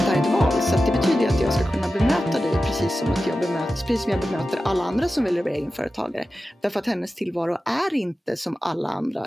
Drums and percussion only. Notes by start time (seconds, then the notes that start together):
0.14 closed hi-hat
0.24 open hi-hat
0.41 kick, closed hi-hat
0.51 closed hi-hat, tambourine
0.68 closed hi-hat
0.77 kick, closed hi-hat, tambourine
0.94 closed hi-hat
1.04 snare, clap, closed hi-hat, tambourine
1.20 closed hi-hat
1.30 kick, open hi-hat, tambourine
1.47 closed hi-hat
1.56 kick, closed hi-hat, tambourine
1.74 closed hi-hat
1.83 closed hi-hat, tambourine
2.00 kick, closed hi-hat
2.10 snare, clap, closed hi-hat, tambourine
2.27 closed hi-hat
2.36 open hi-hat
2.53 kick, closed hi-hat
2.63 kick, closed hi-hat, tambourine
2.80 closed hi-hat
2.90 closed hi-hat, tambourine
3.06 kick, closed hi-hat
3.16 snare, clap, closed hi-hat, tambourine
3.32 closed hi-hat
3.42 open hi-hat, tambourine
3.59 closed hi-hat
3.69 kick, closed hi-hat, tambourine
3.86 closed hi-hat
3.96 closed hi-hat, tambourine
4.12 kick, closed hi-hat
4.22 snare, clap, closed hi-hat, tambourine
4.39 closed hi-hat
4.49 open hi-hat
4.65 kick, closed hi-hat
4.75 closed hi-hat, tambourine
4.92 closed hi-hat
5.02 kick, closed hi-hat, tambourine
5.19 closed hi-hat
5.28 snare, clap, closed hi-hat, tambourine
5.45 closed hi-hat
5.55 kick, open hi-hat, tambourine
5.72 closed hi-hat
5.81 kick, closed hi-hat
5.99 closed hi-hat
6.08 closed hi-hat
6.25 kick, closed hi-hat
6.35 snare, clap, closed hi-hat
6.52 closed hi-hat
6.61 open hi-hat
6.78 kick, closed hi-hat
6.88 kick, closed hi-hat
7.04 snare, closed hi-hat
7.14 closed hi-hat
7.31 kick, closed hi-hat
7.41 snare, clap, closed hi-hat
7.57 closed hi-hat
7.67 open hi-hat
7.84 closed hi-hat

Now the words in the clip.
att det här är ett val, så det betyder ju att jag ska kunna bemöta dig precis som att jag bemöter, precis som jag bemöter alla andra som väljer att vara egenföretagare. Därför att hennes tillvaro är inte som alla andra